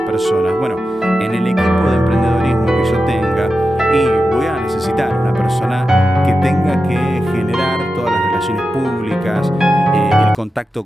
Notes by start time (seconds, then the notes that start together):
Already playing: D3 F#3 A3 E4 F#4 A4 D5 F#5
0.25 F#4
0.48 E4
0.77 A3
1.02 F#3 E5
1.30 A3
1.57 E2 D5
1.85 B2
2.12 G3
2.40 A3
2.67 F#4 B4
2.94 G4
3.22 A4
3.50 G4
3.79 A4 E5
4.05 G4
4.31 F#4
4.57 A3
4.84 G3
5.10 B2
5.35 G3
5.62 B2
5.88 F#2 F#5
6.15 C#3
6.42 F3
6.69 A#3
6.96 G#4
7.26 F4
7.53 A#4 C6
7.80 F4
8.07 A#4 A#5
8.33 F4
8.58 G#4
8.85 A#3
9.11 F3
9.35 C#3
9.60 F3 G#5
9.86 C#3
10.11 G#2 F#5